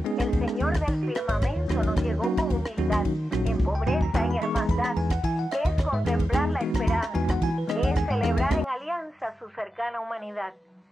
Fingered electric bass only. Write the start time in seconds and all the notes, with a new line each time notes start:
0.33 D#2
0.61 D#2
0.88 D#3
1.29 G#1
1.56 D#2
1.70 D#2
1.96 D#2
2.51 D#2
2.78 D#2
3.05 D#3
3.33 A#1
3.60 C#2
3.88 D#2
4.14 E2
4.69 E2
4.97 E2
5.24 E3
5.65 D#2
5.92 G#2
6.06 E2
6.33 E2
6.87 E2
7.15 E2
7.42 E3
7.83 D#2
8.10 G#2
8.24 E2
8.51 D#2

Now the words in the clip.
El Señor del firmamento nos llegó con humildad, en pobreza, en hermandad. Es contemplar la esperanza es celebrar en alianza su cercana humanidad.